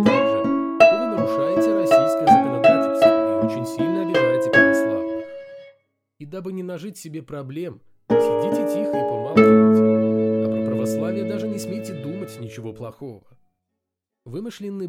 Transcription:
<<
  \new Staff \with { instrumentName = "Resonator guitar played with a steel bar" } { \time 12/8 \key a \major \tempo 4. = 50 cis''4 e''4. e''8 g''8 e''8 e''4. c''8 | cis''4. r1 r8 | a'1. | }
  \new Staff \with { instrumentName = "Steel-string acoustic guitar" } { \time 12/8 \key a \major << { <cis' e'>8 cis'8 e'8 cis''8 e'4 <cis' e' cis''>8 cis'8 e'4 e'4 | <cis' e'>4 r2. r8 <d' aes' bes'>8 d'8 aes'8 | <a cis' e' cis''>1. | } \\ { a,4 r8 a,4 r8 a,4 r8 a,4 r8 | a,4 r2. r8 bes,4 r8 | a,1. | } >> }
>>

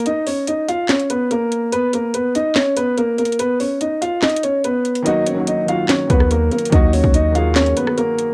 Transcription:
<<
  \new Staff \with { instrumentName = "Grand piano" } { \time 4/4 \key ees \minor \tempo 4 = 144 <ees' ees''>8 <des' des''>8 <ees' ees''>8 <f' f''>8 <des' des''>8 <ces' ces''>8 <bes bes'>4 | <ces' ces''>8 <bes bes'>8 <ces' ces''>8 <ees' ees''>8 <des' des''>8 <ces' ces''>8 <bes bes'>8 <bes bes'>8 | <ces' ces''>8 <des' des''>8 <ees' ees''>8 <f' f''>8 <ees' ees''>8 <des' des''>8 <ces' ces''>4 | <ees' ees''>8 <des' des''>8 <ees' ees''>8 <f' f''>8 <des' des''>8 <ces' ces''>8 <bes bes'>8 <bes bes'>8 |
<ees' ees''>8 <des' des''>8 <ees' ees''>8 <f' f''>8 <des' des''>8 <ces' ces''>8 <bes bes'>4 | }
  \new Staff \with { instrumentName = "Felt piano" } { \clef bass \time 4/4 \key ees \minor r1 | r1 | r1 | <ees ges bes ges'>8 r16 <ees ges bes ges'>8 r16 <ees ges bes ges'>8 r8 <ees ges bes ges'>4 r8 |
<ees ges bes ges'>4 r8 <ees ges bes aes'>4~ <ees ges bes aes'>16 r4 r16 | }
  \new Staff \with { instrumentName = "808-style bass" } { \clef bass \time 4/4 \key ees \minor r1 | r1 | r1 | r2 r8 ees,4 r8 |
ees,8. ees,4.~ ees,16 r4. | }
  \new DrumStaff \with { instrumentName = "Drums" } \drummode { \time 4/4 hh8 hho8 hh8 hh8 <hc hh sn>16 hh16 hh8 hh8 hh8 | hh8 hh8 hh8 hh8 <hc hh sn>8 hh8 \tuplet 3/2 { hh16 r16 r16 hh16 hh16 hh16 } | hh8 hho8 hh8 hh8 \tuplet 3/2 { <hc hh sn>16 hh16 hh16 hh16 r16 r16 } hh8 hh16 hh16 | hh8 hh8 hh8 hh8 <hc hh sn>8 <hh bd>16 ss16 \tuplet 3/2 { hh16 r16 r16 hh16 hh16 hh16 } |
<hh bd>8 hho16 bd16 hh8 hh8 <hc hh sn>16 hh16 hh16 ss16 hh8 hh8 | }
>>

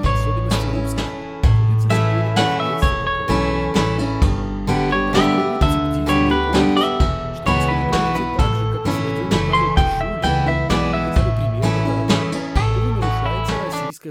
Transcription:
<<
  \new Staff \with { instrumentName = "Clean electric guitar" } { \time 3/4 \key a \mixolydian \tempo 4 = 130 cis''2~ cis''8 r8 | r4 e''4 fis''8 e''8 | cis''8 cis''2~ cis''8~ | cis''8 r4 cis''8 e''4 |
e''4 cis''8 b'8 r8 e''8~ | e''4 cis''8 b'8 fis'8 b'8 | a'2 r8 c'''8 | g''8 e''8 g''8 e''8 d''8 e''8~ |
e''2~ e''8 r8 | a'4 fis'8 e'8 cis'8 d'8 | }
  \new Staff \with { instrumentName = "Steel-string acoustic guitar" } { \time 3/4 \key a \mixolydian << { r4 <e a cis' e'>8 <cis' e'>8 <e a cis' e'>4 | r4 <e a cis' e'>4 <e a cis' e'>4 | r4 <e a cis' e'>4 <e a cis' e'>8 <cis' e'>8 | r4 <d g b g'>8 <b g'>8 <d g b g'>8 <b g'>8 |
r4 <d g b g'>8 <b g'>8 <d g b g'>8 <b g'>8 | r4 <e gis b e'>4 <e gis b e'>8 <b e'>8 | r4 <e a cis' e'>4 <e a cis' e'>4 | r4 <e gis b e'>8 <b e'>8 <e gis b e'>4 |
r4 <e a cis' e'>8 <cis' e'>8 <e a cis' e'>8 <cis' e'>8 | r4 <e a cis' e'>4 <e a cis' e'>4 | } \\ { a,2 r4 | a,2 r4 | e,2 r4 | g,2 r4 |
d2 r4 | e,2 r4 | a,2 r4 | e,2 r4 |
a,2 r4 | a,2 r4 | } >> }
  \new Staff \with { instrumentName = "Upright bass" } { \clef bass \time 3/4 \key a \mixolydian a,,2. | a,,2. | e,,4 b,,4 a,,4 | g,,2. |
d,2. | e,,4 cis,4 b,,4 | a,,4 g,,4 fis,,4 | e,,4 cis,4 b,,4 |
a,,2. | a,,2. | }
  \new DrumStaff \with { instrumentName = "Drums" } \drummode { \time 3/4 <bd cymr>4 <cymr sn>4 <cymr sn>4 | <bd cymr>4 cymr4 <cymr sn>4 | <bd cymr>4 cymr4 <cymr sn>8 cymr8 | <bd cymr>4 cymr4 <cymr sn>4 |
<bd cymr>4 cymr4 <cymr sn>8 cymr8 | <bd cymr>4 cymr4 <cymr sn>4 | <bd cymr>4 cymr4 <cymr sn>8 cymr8 | <bd cymr>4 cymr4 <cymr sn>4 |
<bd cymr>4 cymr4 <cymr sn>8 cymr8 | <cymc bd>4 cymr4 <cymr sn>8 cymr8 | }
>>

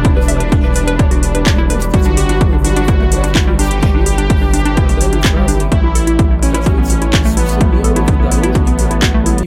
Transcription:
<<
  \new Staff \with { instrumentName = "Ambient pad" } { \time 4/4 \key g \lydian \tempo 4 = 127 << { <g b' b''>1~ | <g b' b''>1~ | <g b' b''>1 | <e' a' a''>1~ |
<e' a' a''>1 | } \\ { d''1~ | d''1 | e''1 | cis''1~ |
cis''1 | } >> }
  \new Staff \with { instrumentName = "Analog polysynth" } { \time 4/4 \key g \lydian d'1 | fis'4. fis'2 g'8~ | g'1 | e'4. cis'2 b8~ |
b1 | }
  \new Staff \with { instrumentName = "Synth arpeggio sound" } { \time 4/4 \key g \lydian e'16 b'16 e''16 b'16 r16 b'16 b'16 b'16 cis''16 fis'16 r16 b'16 cis''16 e'16 b'16 r16 | g16 d'16 g'16 d'16 r16 d'16 d'16 d'16 e'16 a16 r16 d'16 e'16 g16 d'16 r16 | g16 d'16 g'16 d'16 r16 d'16 d'16 d'16 e'16 a16 r16 d'16 e'16 g16 d'16 r16 | a16 e'16 a'16 e'16 r16 e'16 e'16 e'16 fis'16 b16 r16 e'16 fis'16 a16 e'16 r16 |
a16 e'16 a'16 e'16 r16 e'16 e'16 e'16 fis'16 b16 r16 e'16 fis'16 a16 e'16 r16 | }
  \new Staff \with { instrumentName = "Analog synth bass" } { \clef bass \time 4/4 \key g \lydian e,,1 | g,,1~ | g,,1 | a,,1~ |
a,,1 | }
  \new DrumStaff \with { instrumentName = "Drums" } \drummode { \time 4/4 <hh bd>8 hho16 hh16 <hh bd>8 hho16 hh16 <hh bd>16 hho16 hho16 hh16 <hc hh bd>8 hho16 hh16 | <hh bd>8 hho16 hh16 <hh bd>8 hho16 hh16 <hh bd>8 hho16 hh16 <hc hh bd>8 hho16 hh16 | <hh bd>8 hho16 hh16 <hh bd>8 hho16 hh16 <hh bd>16 hho16 hho16 hh16 <hc hh bd>8 hho16 hh16 | <hh bd>8 hho16 hh16 <hh bd>8 hho16 hh16 <hh bd>8 hho16 hh16 <hc hh bd>8 hho16 hh16 |
<hh bd>8 hho16 hh16 <hh bd>8 hho16 hh16 <hh bd>16 hho16 hho16 hh16 <hc hh bd>8 hho16 hh16 | }
>>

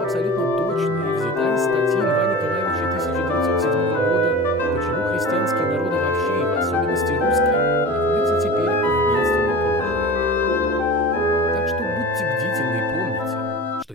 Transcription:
<<
  \new Staff \with { instrumentName = "Oboe" } { \time 3/4 \key a \minor \tempo 4 = 92 d''4 e''8 d''16 b'16 c''4 | a'4. e''16 c''16 d''8 c''8 | b'8. d''16 c''16 a'16 b'8 a'8. r16 | c''8. e''16 f''16 g''16 a''8 g''8 f''8 |
e''4~ e''16 gis''16 b''8 a''8 gis''8 | c''4. g''8 gis''4 | a''2 e''4 | }
  \new Staff \with { instrumentName = "Flute" } { \time 3/4 \key a \minor g'8 f'8 g'4 a'8 g'8 | d''8 c''4. a'4 | b'4. r8 c''4 | a'2 b'4 |
gis'4 gis'2 | a'8 g'8 f'8 a'8 gis'8 b'8 | c''2~ c''8 r8 | }
  \new Staff \with { instrumentName = "Pipe organ" } { \time 3/4 \key a \minor r4 <f' g'>4 <c' e' g'>4 | r4 <c' e' a'>4 <c' e' a'>4 | r4 <d' e'>4 <c' e' a'>4 | r4 <c' f' a'>4 <b a' b'>4 |
r4 <b gis' b'>4 <b e' b'>4 | <e' a'>4 <d' f' a'>4 <b e' d''>4 | r4 <c' e' c''>4 <c' e' c''>4 | }
  \new Staff \with { instrumentName = "Pipe organ" } { \clef bass \time 3/4 \key a \minor b,8 c8 e8 d8 c8 b,8 | a,8 g,8 f,8 e,8 f,8 a,8 | gis,8 f,8 e,8 gis,8 a,8 g,8 | f,8 g,8 f,8 e,8 d,8 d8 |
e,8 f,8 gis,8 e,8 d,8 e,8 | c,4 d,4 e,4 | a,2~ a,8 r8 | }
  \new Staff \with { instrumentName = "Bassoon" } { \clef bass \time 3/4 \key a \minor b,8 c8 e8 d8 c8 b,8 | a,8 g,8 f,8 e,8 f,8 a,8 | gis,8 f,8 e,8 gis,8 a,8 g,8 | f,8 g,8 f,8 e,8 d,8 d8 |
e,8 f,8 gis,8 e,8 d,8 e,8 | c,4 d,4 e,4 | a,2~ a,8 r8 | }
>>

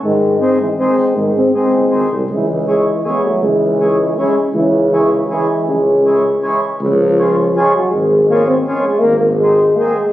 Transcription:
<<
  \new Staff \with { instrumentName = "Accordion" } { \clef bass \time 3/4 \key cis \minor \tempo 4 = 160 r4 <dis gis bis>8 r8 <dis gis bis>8 r8 | r4 <dis gis bis>8 r8 <dis gis bis>8 r8 | r4 <e gis cis'>8 r8 <e gis cis'>8 r8 | r4 <e gis cis'>8 r8 <e gis cis'>8 r8 |
r4 <e gis cis'>8 r8 <e gis cis'>8 r8 | r4 <e gis cis'>8 r8 <e gis cis'>8 r8 | \key des \major r4 <f aes des'>8 r8 <f aes des'>8 r8 | r4 <f aes des'>8 r8 <f aes des'>8 r8 |
r4 <ees aes c'>8 r8 <ees aes c'>8 r8 | }
  \new Staff \with { instrumentName = "Euphonium" } { \clef bass \time 3/4 \key cis \minor gis4 bis8 gis8 bis4 | gis8 bis8 bis4. r8 | gis8 gis8 gis4 b8 a8 | gis4 gis4 cis'8 r8 |
e4 e4 gis4 | cis'2 r4 | \key des \major f2 aes8 ges8 | aes4 bes8 c'8 des'16. bes32 aes8 |
bes8 bes8 aes4 bes8 aes8 | }
  \new Staff \with { instrumentName = "Euphonium" } { \clef bass \time 3/4 \key cis \minor dis4 gis8 e8 gis4 | dis8 gis8 gis4. r8 | e8 e8 e4 gis8 fis8 | e4 e4 gis8 r8 |
cis4 cis4 e4 | gis2 r4 | \key des \major r2. | r2. |
r2. | }
  \new Staff \with { instrumentName = "Tuba" } { \clef bass \time 3/4 \key cis \minor gis,2. | gis,4. fis,,8 gis,,8 bis,,8 | cis,2. | cis,2. |
cis,2. | cis,2. | \key des \major des,2. | aes,,2. |
aes,,2. | }
>>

